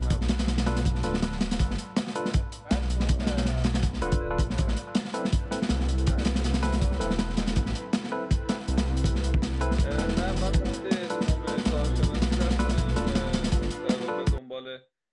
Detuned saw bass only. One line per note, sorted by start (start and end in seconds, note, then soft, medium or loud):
0.00 1.02 B1 loud
1.04 1.58 D1 medium
1.59 1.77 G1 loud
2.71 4.00 B1 loud
4.02 4.40 D1 medium
4.39 4.56 B1 medium
4.59 4.75 A1 loud
5.70 6.99 C2 loud
7.00 7.55 E1 medium
7.56 7.73 A1 loud
8.68 9.97 C2 loud
9.98 10.35 E1 medium
10.35 10.52 G1 medium
10.54 10.71 G1 loud
11.66 12.95 B1 loud
12.96 13.51 D1 medium
13.52 13.69 G1 loud